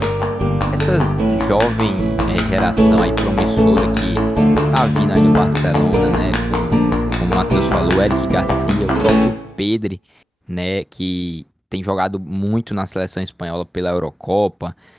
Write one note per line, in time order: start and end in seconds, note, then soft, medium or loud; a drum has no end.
0.00 0.28 G1 loud
0.00 0.98 G2 medium
0.00 1.17 G3 medium
0.00 0.41 A#4 loud
0.00 muted nylon-string guitar stroke medium
0.00 clap medium
0.19 0.39 A#3 soft
0.19 0.40 D4 soft
0.19 0.39 G4 soft
0.19 clap medium
0.39 0.57 G1 medium
0.39 0.59 D3 medium
0.39 0.59 G3 medium
0.39 0.59 A#3 medium
0.39 0.60 D4 medium
0.39 0.59 G4 medium
0.39 0.80 G4 loud
0.60 1.20 G1 loud
0.60 0.78 A#3 soft
0.60 0.79 D4 soft
0.60 0.78 G4 soft
0.60 clap medium
0.79 1.00 A4 loud
0.79 muted nylon-string guitar stroke medium
0.79 clap medium
0.99 1.18 G2 medium
0.99 1.18 A#3 soft
0.99 1.19 D4 soft
0.99 1.18 G4 medium
0.99 1.19 G4 medium
0.99 clap medium
1.18 1.86 A1 loud
1.18 2.75 A2 medium
1.18 1.38 E3 medium
1.18 1.57 E3 soft
1.18 1.38 A3 medium
1.18 1.38 C#4 medium
1.18 2.75 C#4 soft
1.18 1.37 E4 medium
1.18 2.76 E4 soft
1.18 2.77 A4 medium
1.39 1.57 A3 soft
1.39 1.58 C#4 soft
1.39 1.58 E4 soft
1.58 2.75 E3 medium
1.58 muted nylon-string guitar stroke medium
1.58 clap medium
1.79 1.97 A3 soft
1.79 1.98 C#4 soft
1.79 1.98 E4 soft
1.79 clap medium
1.98 2.15 A1 medium
1.98 2.17 E3 medium
1.98 2.17 A3 medium
1.98 2.17 C#4 medium
1.98 2.16 E4 medium
2.17 2.68 A1 loud
2.17 2.37 A3 soft
2.17 2.37 C#4 soft
2.17 2.37 E4 soft
2.17 clap medium
2.38 muted nylon-string guitar stroke medium
2.38 clap medium
2.57 2.76 A3 soft
2.57 2.77 C#4 soft
2.57 2.76 E4 soft
2.76 2.94 A1 loud
2.76 2.96 C#3 medium
2.76 2.96 E3 loud
2.76 3.16 E3 medium
2.76 2.96 A3 loud
2.76 3.16 A3 medium
2.76 2.97 C#4 medium
2.76 3.17 C#4 medium
2.76 3.17 E4 medium
2.76 2.97 A4 medium
2.98 3.47 A1 medium
2.98 3.16 A3 medium
2.98 3.16 C#4 medium
2.98 3.17 A4 medium
2.98 clap medium
3.17 3.36 E3 medium
3.17 3.36 A3 medium
3.17 3.36 C#4 medium
3.17 3.36 E4 medium
3.17 muted nylon-string guitar stroke medium
3.17 clap medium
3.37 3.56 A3 soft
3.37 3.56 A3 medium
3.37 3.56 C#4 soft
3.37 3.56 C#4 medium
3.37 3.56 E4 medium
3.37 3.56 A4 medium
3.37 clap medium
3.57 3.73 A1 medium
3.57 3.75 C#3 medium
3.57 3.75 E3 loud
3.57 3.75 A3 medium
3.57 3.75 C#4 medium
3.57 3.74 A4 medium
3.57 muted nylon-string guitar stroke medium
3.75 4.26 A1 medium
3.75 3.95 A3 medium
3.75 3.95 C#4 medium
3.75 3.94 A4 medium
3.75 clap medium
3.95 4.16 A3 soft
3.95 4.16 C#4 soft
3.95 4.15 E4 medium
3.95 muted nylon-string guitar stroke medium
3.95 clap medium
4.15 4.35 A3 medium
4.15 4.36 A3 soft
4.15 4.35 C#4 medium
4.15 4.36 C#4 soft
4.15 4.35 E4 soft
4.15 4.35 A4 medium
4.36 4.53 D2 loud
4.36 4.55 D3 medium
4.36 4.74 D3 medium
4.36 4.55 F3 medium
4.36 4.55 A3 medium
4.36 4.75 A3 medium
4.36 4.55 D4 loud
4.36 4.75 D4 medium
4.36 4.75 F4 medium
4.36 4.55 A4 medium
4.55 5.05 D2 loud
4.55 4.75 A3 soft
4.55 4.75 D4 medium
4.55 4.75 A4 medium
4.55 clap medium
4.76 4.94 D3 medium
4.76 4.95 A3 soft
4.76 4.95 D4 medium
4.76 4.95 F4 medium
4.76 muted nylon-string guitar stroke medium
4.76 clap medium
4.95 5.14 A3 medium
4.95 5.14 A3 soft
4.95 5.14 D4 medium
4.95 5.14 D4 soft
4.95 5.15 F4 soft
4.95 5.14 A4 medium
4.95 clap medium
5.14 5.31 D2 medium
5.14 5.33 D3 medium
5.14 5.34 F3 medium
5.14 5.34 A3 loud
5.14 5.34 D4 medium
5.14 5.33 A4 loud
5.14 muted nylon-string guitar stroke medium
5.35 5.84 D2 loud
5.35 5.53 A3 medium
5.35 5.53 D4 medium
5.35 5.53 A4 medium
5.35 clap medium
5.54 5.74 A3 soft
5.54 5.73 D4 soft
5.54 5.73 F4 soft
5.54 muted nylon-string guitar stroke medium
5.54 clap medium
5.73 5.93 A3 medium
5.73 5.94 A3 soft
5.73 5.93 D4 medium
5.73 5.93 D4 soft
5.73 5.93 F4 medium
5.73 5.92 A4 medium
5.92 6.10 A#1 loud
5.92 6.12 D3 medium
5.92 6.12 F3 loud
5.92 6.12 A#3 medium
5.92 6.13 A#3 medium
5.92 6.12 D4 loud
5.92 6.12 D4 medium
5.92 6.11 F4 medium
5.92 6.11 A#4 loud
6.12 6.63 A#1 medium
6.12 6.32 A#3 soft
6.12 6.32 D4 soft
6.12 6.32 D4 medium
6.12 6.32 F4 soft
6.12 6.32 A#4 medium
6.12 clap medium
6.32 6.51 D3 soft
6.32 6.51 A#3 medium
6.32 6.51 D4 medium
6.32 6.50 F4 medium
6.32 muted nylon-string guitar stroke medium
6.32 clap medium
6.51 6.69 A#3 soft
6.51 6.71 A#3 soft
6.51 6.71 D4 medium
6.51 6.70 D4 soft
6.51 6.70 F4 medium
6.51 6.71 A#4 medium
6.51 clap medium
6.70 6.88 A#1 medium
6.70 6.91 D3 medium
6.70 6.91 F3 loud
6.70 6.91 A#3 medium
6.70 6.91 D4 medium
6.70 6.90 A#4 medium
6.70 muted nylon-string guitar stroke medium
6.91 7.42 A#1 medium
6.91 7.09 A#3 medium
6.91 7.09 D4 medium
6.91 7.09 A#4 medium
6.91 clap medium
7.09 muted nylon-string guitar stroke medium
7.09 clap medium
7.30 7.50 A#3 soft
7.30 7.51 A#3 medium
7.30 7.50 D4 medium
7.30 7.50 D4 soft
7.30 7.50 F4 medium
7.30 7.50 A#4 medium
7.30 clap medium
7.50 7.68 C2 loud
7.50 7.69 C3 medium
7.50 7.69 E3 medium
7.50 7.70 E3 medium
7.50 7.69 G3 medium
7.50 7.70 C4 medium
7.50 7.69 C4 medium
7.50 7.70 E4 loud
7.50 7.68 E4 medium
7.50 7.70 G4 loud
7.69 8.20 C2 loud
7.69 7.89 G3 soft
7.69 7.89 C4 soft
7.69 7.89 C4 medium
7.69 7.89 E4 soft
7.69 7.89 E4 medium
7.69 7.89 G4 medium
7.69 clap medium
7.89 8.09 E3 medium
7.89 8.09 G3 medium
7.89 8.08 C4 medium
7.89 8.08 E4 medium
7.89 muted nylon-string guitar stroke medium
7.89 clap loud
8.09 8.28 G3 soft
8.09 8.29 C4 soft
8.09 8.29 C4 medium
8.09 8.28 E4 soft
8.09 8.29 E4 medium
8.09 8.29 G4 medium
8.09 clap medium
8.29 8.46 C2 medium
8.29 8.48 C3 medium
8.29 8.49 E3 medium
8.29 8.49 C4 medium
8.29 8.48 E4 medium
8.29 8.47 G4 medium
8.29 muted nylon-string guitar stroke medium
8.48 8.99 C2 loud
8.48 8.67 C4 medium
8.48 8.67 E4 medium
8.48 8.67 G4 medium
8.48 clap medium
8.68 muted nylon-string guitar stroke medium
8.68 clap medium
8.87 8.99 G3 soft
8.87 8.99 C4 soft
8.87 8.95 C4 medium
8.87 8.99 E4 medium
8.87 8.96 E4 medium
8.87 8.96 G4 medium
8.95 8.98 C#3 medium
8.95 8.98 E3 medium
8.95 9.02 E3 soft
8.95 8.99 A3 medium
8.95 8.99 C#4 medium
8.95 8.99 A4 medium
8.99 9.02 C#3 medium
8.99 9.03 E3 medium
8.99 9.02 A3 soft
8.99 9.03 A3 medium
8.99 9.03 C#4 soft
8.99 9.03 C#4 medium
8.99 9.03 E4 medium
8.99 9.04 A4 medium
9.03 9.07 C#3 medium
9.03 9.07 E3 medium
9.03 9.07 A3 medium
9.03 9.08 A3 medium
9.03 9.08 C#4 medium
9.03 9.08 E4 medium
9.03 9.08 A4 loud
9.08 9.27 A1 loud
9.08 9.24 A2 medium
9.08 9.24 C#3 medium
9.08 9.24 E3 medium
9.08 9.24 A3 medium
9.08 9.24 A3 loud
9.08 9.24 C#4 medium
9.08 9.24 E4 medium
9.08 9.25 A4 loud
9.08 clap loud